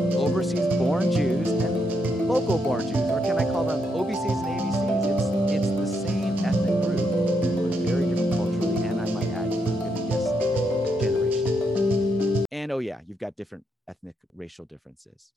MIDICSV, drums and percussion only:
0, 0, Header, 1, 2, 480
1, 0, Start_track
1, 0, Key_signature, 0, "major"
1, 0, Tempo, 298211
1, 1622, Time_signature, 12, 3, 24, 8
1, 20046, End_track
2, 0, Start_track
2, 0, Title_t, "Shekere"
2, 178, Note_on_c, 9, 82, 54
2, 339, Note_off_c, 9, 82, 0
2, 425, Note_on_c, 9, 82, 62
2, 586, Note_off_c, 9, 82, 0
2, 897, Note_on_c, 9, 82, 56
2, 1058, Note_off_c, 9, 82, 0
2, 1136, Note_on_c, 9, 82, 72
2, 1297, Note_off_c, 9, 82, 0
2, 1618, Note_on_c, 9, 82, 54
2, 1779, Note_off_c, 9, 82, 0
2, 1851, Note_on_c, 9, 82, 76
2, 2012, Note_off_c, 9, 82, 0
2, 2334, Note_on_c, 9, 82, 55
2, 2495, Note_off_c, 9, 82, 0
2, 2565, Note_on_c, 9, 82, 78
2, 2726, Note_off_c, 9, 82, 0
2, 3052, Note_on_c, 9, 82, 60
2, 3213, Note_off_c, 9, 82, 0
2, 3289, Note_on_c, 9, 82, 72
2, 3450, Note_off_c, 9, 82, 0
2, 3776, Note_on_c, 9, 82, 68
2, 3937, Note_off_c, 9, 82, 0
2, 4010, Note_on_c, 9, 82, 84
2, 4171, Note_off_c, 9, 82, 0
2, 4496, Note_on_c, 9, 82, 71
2, 4657, Note_off_c, 9, 82, 0
2, 4740, Note_on_c, 9, 82, 81
2, 4901, Note_off_c, 9, 82, 0
2, 5215, Note_on_c, 9, 82, 57
2, 5376, Note_off_c, 9, 82, 0
2, 5454, Note_on_c, 9, 82, 84
2, 5615, Note_off_c, 9, 82, 0
2, 5937, Note_on_c, 9, 82, 61
2, 6098, Note_off_c, 9, 82, 0
2, 6657, Note_on_c, 9, 82, 57
2, 6818, Note_off_c, 9, 82, 0
2, 6893, Note_on_c, 9, 82, 70
2, 7054, Note_off_c, 9, 82, 0
2, 7382, Note_on_c, 9, 82, 54
2, 7543, Note_off_c, 9, 82, 0
2, 7615, Note_on_c, 9, 82, 73
2, 7775, Note_off_c, 9, 82, 0
2, 8097, Note_on_c, 9, 82, 54
2, 8258, Note_off_c, 9, 82, 0
2, 8338, Note_on_c, 9, 82, 72
2, 8499, Note_off_c, 9, 82, 0
2, 8816, Note_on_c, 9, 82, 59
2, 8977, Note_off_c, 9, 82, 0
2, 9054, Note_on_c, 9, 82, 71
2, 9215, Note_off_c, 9, 82, 0
2, 9544, Note_on_c, 9, 82, 57
2, 9705, Note_off_c, 9, 82, 0
2, 9774, Note_on_c, 9, 82, 74
2, 9935, Note_off_c, 9, 82, 0
2, 10257, Note_on_c, 9, 82, 59
2, 10418, Note_off_c, 9, 82, 0
2, 10501, Note_on_c, 9, 82, 78
2, 10662, Note_off_c, 9, 82, 0
2, 10983, Note_on_c, 9, 82, 56
2, 11144, Note_off_c, 9, 82, 0
2, 11225, Note_on_c, 9, 82, 83
2, 11386, Note_off_c, 9, 82, 0
2, 11705, Note_on_c, 9, 82, 58
2, 11866, Note_off_c, 9, 82, 0
2, 11954, Note_on_c, 9, 82, 71
2, 12115, Note_off_c, 9, 82, 0
2, 12428, Note_on_c, 9, 82, 61
2, 12589, Note_off_c, 9, 82, 0
2, 12662, Note_on_c, 9, 82, 78
2, 12823, Note_off_c, 9, 82, 0
2, 13146, Note_on_c, 9, 82, 61
2, 13307, Note_off_c, 9, 82, 0
2, 13386, Note_on_c, 9, 82, 78
2, 13547, Note_off_c, 9, 82, 0
2, 13868, Note_on_c, 9, 82, 57
2, 14029, Note_off_c, 9, 82, 0
2, 14109, Note_on_c, 9, 82, 72
2, 14270, Note_off_c, 9, 82, 0
2, 14588, Note_on_c, 9, 82, 55
2, 14749, Note_off_c, 9, 82, 0
2, 14834, Note_on_c, 9, 82, 68
2, 14995, Note_off_c, 9, 82, 0
2, 15316, Note_on_c, 9, 82, 52
2, 15477, Note_off_c, 9, 82, 0
2, 15552, Note_on_c, 9, 82, 71
2, 15713, Note_off_c, 9, 82, 0
2, 16032, Note_on_c, 9, 82, 65
2, 16193, Note_off_c, 9, 82, 0
2, 16266, Note_on_c, 9, 82, 86
2, 16427, Note_off_c, 9, 82, 0
2, 16757, Note_on_c, 9, 82, 60
2, 16918, Note_off_c, 9, 82, 0
2, 16998, Note_on_c, 9, 82, 81
2, 17159, Note_off_c, 9, 82, 0
2, 17482, Note_on_c, 9, 82, 58
2, 17643, Note_off_c, 9, 82, 0
2, 17724, Note_on_c, 9, 82, 77
2, 17885, Note_off_c, 9, 82, 0
2, 18209, Note_on_c, 9, 82, 59
2, 18370, Note_off_c, 9, 82, 0
2, 18448, Note_on_c, 9, 82, 75
2, 18609, Note_off_c, 9, 82, 0
2, 18931, Note_on_c, 9, 82, 56
2, 19092, Note_off_c, 9, 82, 0
2, 19161, Note_on_c, 9, 82, 73
2, 19322, Note_off_c, 9, 82, 0
2, 19648, Note_on_c, 9, 82, 53
2, 19809, Note_off_c, 9, 82, 0
2, 19875, Note_on_c, 9, 82, 74
2, 20035, Note_off_c, 9, 82, 0
2, 20046, End_track
0, 0, End_of_file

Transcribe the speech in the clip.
overseas born Jews and local born Jews, or can I call them OBCs and ABCs? It's it's the same ethnic group, but very different culturally, and I might add, I'm going to guess, generationally. And oh yeah, you've got different ethnic racial differences.